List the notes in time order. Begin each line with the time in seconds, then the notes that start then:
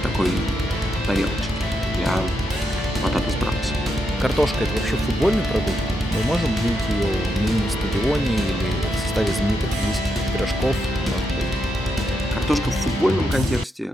Already playing: A2 E3 A3 E4 C5 A5
0.00 C4 E4, kick
0.04 A1 C4 E4
0.14 C4 E4, kick
0.24 A1 C4 E4, kick, snare, china
0.29 C4 E4 A#4
0.37 C4 E4, kick
0.47 D2 C4 E4, kick
0.54 C4 E4
0.60 C4 E4, kick
0.70 A1 A2 E3 A3 C4 E4, kick, china
0.74 A4
0.79 C4 E4, kick
0.86 C4 E4
0.93 A1 C4 E4 C5, kick
1.02 C4 E4, kick
1.10 C4 E4
1.16 E2 C4 E4, kick, snare, china
1.26 C4 E4, kick
1.34 C4 E4
1.38 A1 C4 E4 D5, kick
1.49 C4 E4, kick
1.57 A2 C4 E4, kick
1.61 A1 E3 A3 E5, china
1.65 C4 E4
1.72 C4 E4, kick
1.80 A1 C4 E4, kick
1.87 C4 E4
1.95 C4 E4, kick
2.04 A1 C4 E4, kick, snare, china
2.12 C4 E4
2.17 C4 E4, kick
2.27 E1 C4 E4, kick
2.36 C4 E4, kick
2.43 C4 E4
2.49 D2 D3 A3 D4 F4 D5, kick, crash, china
2.59 D4 F4, kick
2.67 D4 F4
2.73 D2 D4 F4, kick
2.82 D4 F4, kick
2.89 D4 F4
2.95 D2 D4 F4, kick, snare, china
3.05 D4 F4, kick
3.13 D4 F4
3.18 D2 D4 F4, kick
3.29 D4 F4, kick
3.35 D4 F4 A#4
3.41 A2 D3 A3 D4 C5, kick, china
3.45 F4
3.52 D4 F4, kick
3.61 D2 D4 F4, kick
3.68 D4 F4
3.75 D4 F4, kick
3.83 D2 D4 F4, kick, snare, china
3.89 D4 F4 A#4
3.98 D4 F4, kick
4.07 G2 D4 F4, kick
4.14 D4 F4
4.20 D4 F4, kick
4.31 D2 D3 A3 D4 F4 A4, kick, china
4.40 D4 F4, kick
4.47 D4 F4
4.54 D2 D4 F4 C5, kick
4.62 D4 F4, kick
4.70 D4 F4
4.77 A2 D4 F4, kick, snare, china
4.86 D4 F4, kick
4.93 D4 F4
4.99 D2 D4 F4 D5, kick
5.10 D4 F4, kick
5.17 D4 F4
5.21 D2 D3 A3 D4 E5, kick, china
5.26 F4
5.33 D4 F4, kick
5.41 D4 F4, kick
5.45 D2 D4
5.50 F4
5.56 D4 F4, kick
5.64 D2 D4 F4, kick, china
5.68 F4, snare
5.72 D4
5.79 D4 F4, kick
5.88 A1 D4 F4, kick
5.96 D4 F4
6.01 D4 F4, kick
6.12 A1 A2 E3 A3 C4 E4 C5 E5, kick, china, crash
6.19 C4 E4
6.23 kick
6.28 C4 E4
6.35 A1 C4 E4, kick
6.43 C4 E4, kick
6.52 C4 E4
6.57 A1 C4 E4, kick, snare, china
6.66 C4 E4, kick
6.74 C4 E4
6.79 A1 C4 E4, kick
6.90 C4 E4, kick
6.98 A2 C4 E4
7.02 E2 E3 A3 C4 E4 C5, kick, china
7.13 C4 E4, kick
7.20 C4 E4
7.25 A1, kick
7.30 C4 E4
7.36 C4 E4, kick
7.44 A1 C4 E4, kick, snare, china
7.51 C4 E4 A#4
7.58 C4 E4, kick
7.68 D2 C4 E4, kick
7.74 C4 E4
7.81 C4 E4, kick
7.92 A1 A2 E3 A3 C4 E4 A4 G5, kick, china
8.00 C4 E4, kick
8.08 C4 E4
8.15 A1 C4 E4 C5, kick
8.23 C4 E4, kick
8.31 C4 E4
8.38 E2 C4 E4, kick, snare, china
8.47 C4 E4, kick
8.54 C4 E4
8.60 A1 C4 E4 D5, kick
8.70 C4 E4, kick
8.78 A2 C4 E4
8.83 A1 E3 A3 C4 E4 E5, kick, china
8.93 C4 E4, kick
9.02 A1 C4 E4, kick
9.09 C4 E4
9.16 C4 E4, kick
9.26 A1 C4 E4, kick, snare, china
9.31 C4 E4
9.39 C4 E4, kick
9.47 E1 C4 E4, kick
9.56 C4 E4
9.61 C4 E4, kick
9.71 C2 C3 G3 C4 E4 G4 E5, kick, crash, china
9.80 C4 E4, kick
9.88 C4 E4
9.94 C2 C4 E4, kick
10.04 C4 E4, kick
10.11 C4 E4
10.16 C2 C4 E4, kick, snare, china
10.26 C4 E4, kick
10.34 C4 E4
10.39 C2 C4 E4, kick
10.50 C4 E4, kick
10.58 C3 C4 E4 C5, china
10.62 G2 G3 C4, kick
10.66 E4
10.73 C4 E4, kick
10.81 C2 C4 E4, kick
10.89 C4 E4
10.96 C4 E4, kick
11.04 C2 C4 E4 A#4, kick, snare, china
11.12 C4 E4
11.18 C4 E4, kick
11.27 F2 C4 E4 C5, kick
11.35 C4 E4
11.41 C4 E4, kick
11.52 C2 C3 G3 C4 E4 A5, kick, china
11.60 C4 E4, kick
11.68 C4 E4
11.75 C2 C4 E4, kick
11.84 C4 E4, kick
11.91 C4 E4
11.97 G2 C4 E4, kick, snare, china
12.07 C4 E4, kick
12.15 C4 E4
12.20 C2 C4 E4, kick
12.30 C4 E4, kick
12.38 C2 C3 C4 E4, kick, china
12.44 G3 C4 E4
12.53 C4 E4, kick
12.61 C4 E4, kick
12.66 C2
12.70 C4 E4
12.76 C4 E4, kick
12.86 C2 C4 E4, kick, snare
12.93 C4 E4
13.02 C4 E4
13.10 G1 C4 E4, mid tom
13.17 C4 E4, floor tom
13.24 C4 E4
13.31 A1 A2 E3 A3 C4 E4 C5 E5, kick, crash
13.43 A1 A2 E3, kick
13.55 A1 A2 E3, kick